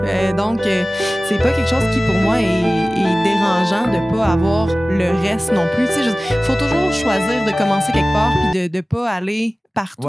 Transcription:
0, 0, Header, 1, 4, 480
1, 0, Start_track
1, 0, Key_signature, 1, "major"
1, 0, Tempo, 818889
1, 1054, Time_signature, 6, 3, 24, 8
1, 5001, End_track
2, 0, Start_track
2, 0, Title_t, "Violin"
2, 0, Program_c, 0, 40
2, 346, Note_on_c, 0, 74, 71
2, 823, Note_on_c, 0, 76, 75
2, 831, Note_off_c, 0, 74, 0
2, 1538, Note_off_c, 0, 76, 0
2, 1545, Note_on_c, 0, 79, 77
2, 1786, Note_on_c, 0, 81, 85
2, 1794, Note_off_c, 0, 79, 0
2, 2320, Note_off_c, 0, 81, 0
2, 3223, Note_on_c, 0, 74, 70
2, 3633, Note_off_c, 0, 74, 0
2, 3663, Note_on_c, 0, 78, 45
2, 3698, Note_on_c, 0, 76, 72
2, 3707, Note_off_c, 0, 78, 0
2, 4378, Note_on_c, 0, 81, 54
2, 4387, Note_off_c, 0, 76, 0
2, 4408, Note_on_c, 0, 79, 77
2, 4417, Note_off_c, 0, 81, 0
2, 4653, Note_on_c, 0, 81, 81
2, 4662, Note_off_c, 0, 79, 0
2, 5001, Note_off_c, 0, 81, 0
2, 5001, End_track
3, 0, Start_track
3, 0, Title_t, "Grand piano"
3, 0, Program_c, 1, 0
3, 0, Control_c, 1, 64, 127
3, 0, Note_on_c, 1, 55, 54
3, 0, Note_on_c, 1, 71, 44
3, 109, Note_on_c, 1, 67, 39
3, 336, Note_off_c, 1, 71, 0
3, 345, Note_on_c, 1, 71, 39
3, 576, Note_off_c, 1, 67, 0
3, 585, Note_on_c, 1, 67, 41
3, 813, Note_off_c, 1, 71, 0
3, 822, Note_on_c, 1, 71, 50
3, 1037, Note_off_c, 1, 55, 0
3, 1045, Note_off_c, 1, 67, 0
3, 1051, Note_off_c, 1, 71, 0
3, 1061, Control_c, 1, 64, 0
3, 1061, Note_on_c, 1, 57, 50
3, 1162, Control_c, 1, 64, 127
3, 1303, Note_on_c, 1, 64, 45
3, 1540, Note_off_c, 1, 57, 0
3, 1548, Note_on_c, 1, 57, 41
3, 1776, Note_off_c, 1, 64, 0
3, 1785, Note_on_c, 1, 64, 46
3, 2024, Note_on_c, 1, 72, 41
3, 2261, Note_off_c, 1, 64, 0
3, 2270, Note_on_c, 1, 64, 48
3, 2477, Note_off_c, 1, 57, 0
3, 2484, Note_off_c, 1, 72, 0
3, 2495, Note_off_c, 1, 64, 0
3, 2502, Control_c, 1, 64, 0
3, 2505, Note_on_c, 1, 52, 53
3, 2591, Control_c, 1, 64, 127
3, 2742, Note_on_c, 1, 71, 47
3, 2982, Note_on_c, 1, 67, 42
3, 3206, Note_off_c, 1, 71, 0
3, 3214, Note_on_c, 1, 71, 45
3, 3445, Note_off_c, 1, 67, 0
3, 3454, Note_on_c, 1, 67, 44
3, 3688, Note_off_c, 1, 71, 0
3, 3696, Note_on_c, 1, 71, 49
3, 3915, Note_off_c, 1, 52, 0
3, 3919, Note_off_c, 1, 67, 0
3, 3927, Note_off_c, 1, 71, 0
3, 3931, Note_on_c, 1, 50, 45
3, 3941, Control_c, 1, 64, 0
3, 4031, Control_c, 1, 64, 127
3, 4175, Note_on_c, 1, 69, 48
3, 4413, Note_on_c, 1, 74, 45
3, 4630, Note_off_c, 1, 50, 0
3, 4639, Note_off_c, 1, 69, 0
3, 4645, Note_off_c, 1, 74, 0
3, 4654, Note_on_c, 1, 50, 55
3, 4660, Control_c, 1, 64, 0
3, 4765, Control_c, 1, 64, 127
3, 4896, Note_on_c, 1, 66, 45
3, 5001, Note_off_c, 1, 50, 0
3, 5001, Note_off_c, 1, 66, 0
3, 5001, End_track
4, 0, Start_track
4, 0, Title_t, "Fingered electric bass"
4, 0, Program_c, 2, 33
4, 0, Note_on_c, 2, 31, 76
4, 791, Note_off_c, 2, 31, 0
4, 813, Note_on_c, 2, 28, 68
4, 1039, Note_off_c, 2, 28, 0
4, 1050, Note_on_c, 2, 33, 74
4, 2250, Note_off_c, 2, 33, 0
4, 2250, Note_on_c, 2, 35, 69
4, 2477, Note_off_c, 2, 35, 0
4, 2486, Note_on_c, 2, 28, 74
4, 3666, Note_off_c, 2, 28, 0
4, 3691, Note_on_c, 2, 33, 69
4, 3935, Note_off_c, 2, 33, 0
4, 3935, Note_on_c, 2, 38, 75
4, 4630, Note_off_c, 2, 38, 0
4, 4652, Note_on_c, 2, 38, 74
4, 5001, Note_off_c, 2, 38, 0
4, 5001, End_track
0, 0, End_of_file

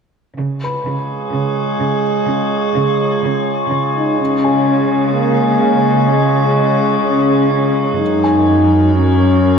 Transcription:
0, 0, Header, 1, 5, 480
1, 0, Start_track
1, 0, Tempo, 476190
1, 387, Time_signature, 4, 2, 24, 8
1, 9657, End_track
2, 0, Start_track
2, 0, Title_t, "Grand piano"
2, 0, Program_c, 0, 0
2, 583, Control_c, 0, 64, 127
2, 639, Note_on_c, 0, 71, 18
2, 646, Note_on_c, 0, 83, 26
2, 2033, Note_off_c, 0, 71, 0
2, 2036, Note_off_c, 0, 83, 0
2, 4247, Control_c, 0, 64, 0
2, 4384, Control_c, 0, 64, 127
2, 4475, Note_on_c, 0, 68, 22
2, 4478, Note_on_c, 0, 80, 34
2, 5651, Note_on_c, 0, 77, 25
2, 5871, Note_off_c, 0, 68, 0
2, 5872, Note_off_c, 0, 80, 0
2, 7059, Note_off_c, 0, 77, 0
2, 8085, Control_c, 0, 64, 0
2, 8281, Control_c, 0, 64, 127
2, 8303, Note_on_c, 0, 80, 36
2, 9657, Note_off_c, 0, 80, 0
2, 9657, End_track
3, 0, Start_track
3, 0, Title_t, "Synth drone"
3, 0, Program_c, 1, 95
3, 392, Note_on_c, 1, 65, 48
3, 393, Note_on_c, 1, 68, 50
3, 394, Note_on_c, 1, 56, 46
3, 395, Note_on_c, 1, 73, 50
3, 4189, Note_off_c, 1, 65, 0
3, 4190, Note_off_c, 1, 56, 0
3, 4190, Note_off_c, 1, 68, 0
3, 4191, Note_off_c, 1, 73, 0
3, 4226, Note_on_c, 1, 68, 49
3, 4227, Note_on_c, 1, 56, 49
3, 4229, Note_on_c, 1, 65, 54
3, 4229, Note_on_c, 1, 73, 50
3, 8026, Note_off_c, 1, 68, 0
3, 8027, Note_off_c, 1, 56, 0
3, 8028, Note_off_c, 1, 65, 0
3, 8028, Note_off_c, 1, 73, 0
3, 8057, Note_on_c, 1, 70, 56
3, 8058, Note_on_c, 1, 54, 55
3, 8058, Note_on_c, 1, 66, 54
3, 8059, Note_on_c, 1, 73, 53
3, 9657, Note_off_c, 1, 54, 0
3, 9657, Note_off_c, 1, 66, 0
3, 9657, Note_off_c, 1, 70, 0
3, 9657, Note_off_c, 1, 73, 0
3, 9657, End_track
4, 0, Start_track
4, 0, Title_t, "French horn section"
4, 0, Program_c, 2, 60
4, 3994, Note_on_c, 2, 63, 44
4, 4214, Note_off_c, 2, 63, 0
4, 4225, Note_on_c, 2, 61, 40
4, 5178, Note_on_c, 2, 58, 48
4, 5186, Note_off_c, 2, 61, 0
4, 6140, Note_on_c, 2, 56, 39
4, 6143, Note_off_c, 2, 58, 0
4, 7102, Note_on_c, 2, 61, 51
4, 7104, Note_off_c, 2, 56, 0
4, 7565, Note_off_c, 2, 61, 0
4, 7578, Note_on_c, 2, 61, 50
4, 7817, Note_off_c, 2, 61, 0
4, 8061, Note_on_c, 2, 63, 66
4, 8984, Note_off_c, 2, 63, 0
4, 9030, Note_on_c, 2, 61, 52
4, 9657, Note_off_c, 2, 61, 0
4, 9657, End_track
5, 0, Start_track
5, 0, Title_t, "Cello section"
5, 0, Program_c, 3, 48
5, 383, Note_on_c, 3, 49, 32
5, 787, Note_off_c, 3, 49, 0
5, 862, Note_on_c, 3, 49, 32
5, 1266, Note_off_c, 3, 49, 0
5, 1338, Note_on_c, 3, 49, 33
5, 1744, Note_off_c, 3, 49, 0
5, 1819, Note_on_c, 3, 49, 36
5, 2225, Note_off_c, 3, 49, 0
5, 2301, Note_on_c, 3, 49, 44
5, 2706, Note_off_c, 3, 49, 0
5, 2778, Note_on_c, 3, 49, 47
5, 3184, Note_off_c, 3, 49, 0
5, 3260, Note_on_c, 3, 49, 46
5, 3665, Note_off_c, 3, 49, 0
5, 3737, Note_on_c, 3, 49, 45
5, 4143, Note_off_c, 3, 49, 0
5, 4221, Note_on_c, 3, 49, 35
5, 8023, Note_off_c, 3, 49, 0
5, 8061, Note_on_c, 3, 42, 40
5, 9657, Note_off_c, 3, 42, 0
5, 9657, End_track
0, 0, End_of_file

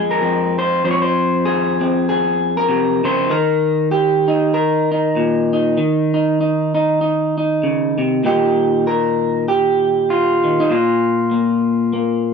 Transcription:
0, 0, Header, 1, 2, 480
1, 0, Start_track
1, 0, Tempo, 616016
1, 653, Time_signature, 4, 2, 24, 8
1, 9608, End_track
2, 0, Start_track
2, 0, Title_t, "Clean electric guitar"
2, 0, Program_c, 0, 27
2, 0, Note_on_c, 0, 41, 70
2, 0, Note_on_c, 0, 56, 46
2, 0, Note_on_c, 0, 68, 95
2, 83, Note_on_c, 0, 70, 87
2, 161, Note_off_c, 0, 41, 0
2, 170, Note_on_c, 0, 41, 64
2, 174, Note_off_c, 0, 68, 0
2, 177, Note_on_c, 0, 60, 47
2, 453, Note_off_c, 0, 70, 0
2, 456, Note_on_c, 0, 72, 98
2, 633, Note_off_c, 0, 56, 0
2, 650, Note_off_c, 0, 41, 0
2, 651, Note_off_c, 0, 72, 0
2, 659, Note_on_c, 0, 41, 71
2, 663, Note_on_c, 0, 72, 88
2, 705, Note_off_c, 0, 72, 0
2, 708, Note_on_c, 0, 73, 83
2, 774, Note_off_c, 0, 73, 0
2, 794, Note_on_c, 0, 72, 101
2, 1130, Note_off_c, 0, 60, 0
2, 1133, Note_on_c, 0, 68, 94
2, 1409, Note_on_c, 0, 60, 61
2, 1615, Note_off_c, 0, 68, 0
2, 1623, Note_off_c, 0, 72, 0
2, 1629, Note_on_c, 0, 68, 92
2, 2000, Note_off_c, 0, 68, 0
2, 2004, Note_on_c, 0, 70, 90
2, 2093, Note_on_c, 0, 48, 65
2, 2366, Note_off_c, 0, 48, 0
2, 2369, Note_on_c, 0, 49, 64
2, 2378, Note_on_c, 0, 72, 97
2, 2552, Note_off_c, 0, 60, 0
2, 2569, Note_off_c, 0, 70, 0
2, 2569, Note_on_c, 0, 51, 70
2, 2575, Note_off_c, 0, 49, 0
2, 2578, Note_on_c, 0, 70, 97
2, 2580, Note_off_c, 0, 41, 0
2, 2580, Note_off_c, 0, 72, 0
2, 3047, Note_off_c, 0, 70, 0
2, 3050, Note_on_c, 0, 67, 84
2, 3334, Note_on_c, 0, 63, 66
2, 3534, Note_off_c, 0, 67, 0
2, 3537, Note_on_c, 0, 70, 88
2, 3827, Note_off_c, 0, 63, 0
2, 3831, Note_on_c, 0, 63, 47
2, 4024, Note_on_c, 0, 46, 64
2, 4307, Note_off_c, 0, 63, 0
2, 4310, Note_on_c, 0, 63, 52
2, 4491, Note_off_c, 0, 51, 0
2, 4500, Note_on_c, 0, 51, 72
2, 4501, Note_off_c, 0, 46, 0
2, 4781, Note_off_c, 0, 63, 0
2, 4784, Note_on_c, 0, 63, 49
2, 4983, Note_off_c, 0, 63, 0
2, 4992, Note_on_c, 0, 63, 49
2, 5247, Note_off_c, 0, 63, 0
2, 5256, Note_on_c, 0, 63, 64
2, 5454, Note_off_c, 0, 63, 0
2, 5463, Note_on_c, 0, 63, 51
2, 5735, Note_off_c, 0, 63, 0
2, 5747, Note_on_c, 0, 63, 43
2, 5948, Note_on_c, 0, 49, 61
2, 6216, Note_off_c, 0, 49, 0
2, 6219, Note_on_c, 0, 48, 62
2, 6400, Note_off_c, 0, 63, 0
2, 6416, Note_off_c, 0, 70, 0
2, 6418, Note_off_c, 0, 51, 0
2, 6419, Note_off_c, 0, 48, 0
2, 6422, Note_on_c, 0, 46, 65
2, 6427, Note_on_c, 0, 51, 47
2, 6433, Note_on_c, 0, 63, 41
2, 6437, Note_on_c, 0, 67, 88
2, 6906, Note_off_c, 0, 67, 0
2, 6913, Note_on_c, 0, 70, 94
2, 7384, Note_off_c, 0, 70, 0
2, 7390, Note_on_c, 0, 67, 90
2, 7872, Note_on_c, 0, 65, 89
2, 8124, Note_off_c, 0, 51, 0
2, 8134, Note_on_c, 0, 51, 47
2, 8240, Note_off_c, 0, 63, 0
2, 8259, Note_on_c, 0, 63, 72
2, 8327, Note_off_c, 0, 46, 0
2, 8336, Note_on_c, 0, 46, 70
2, 8337, Note_off_c, 0, 51, 0
2, 8339, Note_off_c, 0, 65, 0
2, 8342, Note_off_c, 0, 67, 0
2, 8348, Note_on_c, 0, 65, 82
2, 8349, Note_off_c, 0, 63, 0
2, 8816, Note_on_c, 0, 58, 46
2, 9289, Note_off_c, 0, 58, 0
2, 9299, Note_on_c, 0, 58, 49
2, 9608, Note_off_c, 0, 46, 0
2, 9608, Note_off_c, 0, 58, 0
2, 9608, Note_off_c, 0, 65, 0
2, 9608, End_track
0, 0, End_of_file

